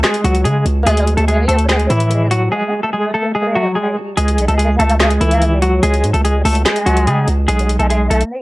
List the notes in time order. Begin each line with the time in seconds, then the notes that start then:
0.04 G#3 G#4, snare, clap, closed hi-hat
0.14 closed hi-hat
0.24 C#2 F#3 F#4, closed hi-hat
0.35 closed hi-hat
0.44 C#3 G#3 G#4, closed hi-hat
0.66 C#2, closed hi-hat
0.86 D2 G#3 G#4, closed hi-hat
0.97 closed hi-hat
1.07 closed hi-hat
1.17 D2 A3 A4, closed hi-hat
1.28 G#3 G#4, closed hi-hat
1.48 D2 A3 A4, closed hi-hat
1.59 closed hi-hat
1.69 G#3 G#4, snare, clap, closed hi-hat
1.79 closed hi-hat
1.90 A2 E3 E4, closed hi-hat
2.00 closed hi-hat
2.11 closed hi-hat
2.31 F#3 F#4, closed hi-hat
2.52 G#3 G#4
2.83 A3 A4
2.93 G#3 G#4
3.14 A3 A4
3.35 G#3 G#4
3.55 F#3 F#4
3.75 G#3 G#4
4.17 C#2 G#3 G#4, closed hi-hat
4.28 closed hi-hat
4.38 B1, closed hi-hat
4.48 C#2 A3 A4, closed hi-hat
4.58 G#3 G#4, closed hi-hat
4.79 C#2 A3 A4, closed hi-hat
4.89 closed hi-hat
5.00 G#3 G#4, snare, clap, closed hi-hat
5.10 closed hi-hat
5.21 C#2 E3 E4, closed hi-hat
5.31 closed hi-hat
5.42 closed hi-hat
5.62 F#3 F#4, closed hi-hat
5.83 C#2 G#3 G#4, closed hi-hat
5.94 closed hi-hat
6.04 G#2, closed hi-hat
6.13 C#2 A3 A4, closed hi-hat
6.25 G#3 G#4, closed hi-hat
6.45 C#2 A3 A4, open hi-hat
6.55 closed hi-hat
6.65 G#3 G#4, snare, clap, closed hi-hat
6.76 closed hi-hat
6.86 C#2 F#3 F#4, closed hi-hat
6.97 closed hi-hat
7.07 C#3 G#3 G#4, closed hi-hat
7.28 C#2, closed hi-hat
7.48 B1 G#3 G#4, closed hi-hat
7.59 closed hi-hat
7.69 closed hi-hat
7.79 B1 A3 A4, closed hi-hat
7.90 G#3 G#4, closed hi-hat
8.10 B1 A3 A4, closed hi-hat
8.21 closed hi-hat